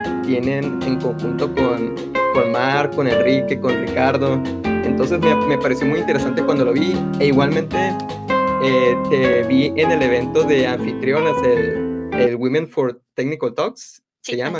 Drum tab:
HH |xxxxxxxx|xxxxxxxx|xxxxxxxx|xxxxxxxx|
SD |r---r--r|--r--r--|r---r--r|--r--r--|
BD |o--oo--o|o--oo--o|o--oo--o|o--oo--o|

HH |xxxxxxxx|xxxxxxxx|xxxxxxxx|--------|
SD |r---r--r|--r--r--|r---r--r|--------|
BD |o--oo--o|o--oo--o|o--oo--o|--------|